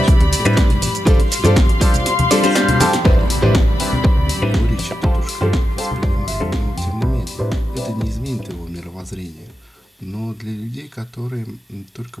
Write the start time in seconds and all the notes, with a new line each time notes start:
Already playing: C4 G4 B4 C5 D5 E5 B5
0.08 muted fingered electric bass stroke, kick, closed hi-hat, shaker
0.20 D2, closed hi-hat, high conga, low conga
0.32 open hi-hat, shaker
0.45 A2 G3 C4 D4 E4 B4, muted clean electric guitar stroke, closed hi-hat, shaker
0.57 G4 B4 C5 D5, kick, snare, closed hi-hat, shaker
0.70 G1, closed hi-hat, low conga
0.82 muted clean electric guitar stroke, open hi-hat, high conga, shaker
0.94 closed hi-hat, shaker
1.06 G1 G3 C4 D4 F4 G4 A4 C5 D5 F5 C6, kick, closed hi-hat, shaker
1.19 closed hi-hat, shaker
1.31 muted clean electric guitar stroke, open hi-hat, shaker
1.44 G2 G3 C4 D4 F4 G4 A4 C5 D5, closed hi-hat, high conga, shaker
1.56 G1, kick, snare, closed hi-hat, shaker
1.68 muted clean electric guitar stroke, closed hi-hat, shaker
1.81 G3 C4 D4 F4 G4 A4 C5 D5, kick, open hi-hat, shaker
1.94 closed hi-hat, low conga, shaker
2.06 snare, closed hi-hat, shaker
2.19 closed hi-hat, high conga, low conga, shaker
2.30 G3 C4 D4 F4 A4 D5, open hi-hat, shaker
2.43 G3 C4 D4 F4 C5, muted clean electric guitar stroke, closed hi-hat, shaker
2.55 F4 G4 C5 D5 F5, snare, closed hi-hat, shaker
2.68 closed hi-hat, low conga, shaker
2.80 G3 C4 D4 F4 A4 G5, muted clean electric guitar stroke, snare, open hi-hat, high conga, shaker
2.93 snare, closed hi-hat, shaker
3.05 A1 G3 C4 D4 E4 G4 B4 C5 D5 B5, kick, impact, shaker
3.18 shaker
3.30 open hi-hat, shaker
3.42 A2 G3 C4 D4 E4 G4 B4 C5 D5, high conga, shaker
3.55 A1, kick, snare
3.68 shaker
3.79 G3 C4 D4 E4 B4, muted clean electric guitar stroke, open hi-hat
3.92 low conga, shaker
4.04 G4 B4 C5 D5, muted fingered electric bass stroke, kick, shaker
4.17 D2, high conga, low conga
4.29 muted clean electric guitar stroke, open hi-hat
4.42 A2 G3 C4 D4 E4 B4
4.54 kick, snare
4.67 G1, low conga
4.78 muted clean electric guitar stroke, open hi-hat, high conga, shaker
4.91 muted clean electric guitar stroke, shaker
5.03 G1 G3 C4 D4 F4 G4 A4 C5 C6, kick
5.17 shaker
5.28 open hi-hat, shaker
5.41 G2 G3 C4 D4 F4 G4 A4 C5, high conga, shaker
5.53 G1, kick, snare
5.66 shaker
5.78 G3 C4 D4 F4 A4 C5, muted clean electric guitar stroke, open hi-hat, shaker
5.91 low conga, shaker
6.02 F2 F4 G4 C5 D5, kick, snare
6.15 G1, high conga, low conga
6.27 E5, muted clean electric guitar stroke, open hi-hat, shaker
6.40 F2 G3 C4 D4 F4 A4
6.52 F5, kick, snare
6.65 low conga
6.77 F2 G5, muted clean electric guitar stroke, open hi-hat, high conga, shaker
6.89 muted clean electric guitar stroke, shaker
7.01 A1 G3 C4 D4 E4 G4 B4 C5 D5 B5, kick
7.27 open hi-hat
7.39 A2 G3 C4 D4 E4 G4 B4 C5 D5
7.52 A1, kick, snare
7.76 G3 C4 D4 E4 B4, muted clean electric guitar stroke, open hi-hat
8.00 G4 B4 C5 D5, muted fingered electric bass stroke, kick
8.14 D2
8.25 muted clean electric guitar stroke, open hi-hat
8.38 A2 G3 C4 D4 E4 B4
8.51 kick, snare
8.64 G1
8.75 muted clean electric guitar stroke, open hi-hat
8.87 muted clean electric guitar stroke
9.00 G1 G3 C4 D4 F4 G4 A4 C5 F5 C6, kick
9.25 open hi-hat
9.37 G2 G3 C4 D4 F4 G4 A4 C5
9.50 G1, kick, snare
9.74 G3 C4 D4 F4 A4, muted clean electric guitar stroke, open hi-hat
9.99 F2 F4 G4 C5, kick, snare
10.12 G1
10.24 muted clean electric guitar stroke, open hi-hat
10.37 D2 G3 C4 D4 F4 A4
10.49 kick, snare
10.62 G1
10.73 muted clean electric guitar stroke, open hi-hat
10.86 muted clean electric guitar stroke